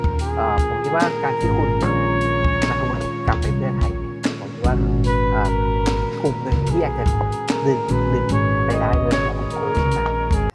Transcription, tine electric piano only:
Already playing: A#2 D#3 G#3 C#4 F4
1.41 A#2 D#3 G#3 C#4 F4
1.81 A#2 D#3 G#3 C#4 F4
4.63 A#2 D#3 G#3 C#4 F#4
7.88 A#2 D#3 G#3 C#4 F#4
8.29 A#2 D#3 G#3 C#4 G#4

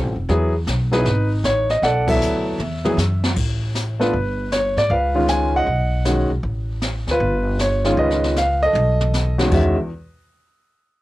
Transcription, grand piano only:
Already playing: G3 C4 F4 A4
0.29 F#3 B3 E4 G#4
0.92 F#3 B3 D#4 E4 G#4 B4
1.45 C#5
1.71 D#5
1.83 A4 D5 F#5
2.07 F#3 B3 E4 A4 E5
2.85 F#3 B3 E4 G#4
4.00 A3 B3 D4 F4 B4
4.52 C#5
4.78 D5
4.91 B4 F5
5.15 D#3 G#3 C#4 F4
5.29 G#5
5.56 D#5 F#5
6.06 D#3 G#3 C#4 F#4
7.11 F4 B4
7.61 C#5
7.85 D#3 G#3 C#4 F4
7.99 B4 D#5
8.38 F5
8.63 A4 D#5
9.38 E2 D#3 G#3 C#4 F#4
9.51 D#3 G#3 C#4 F#4 E5

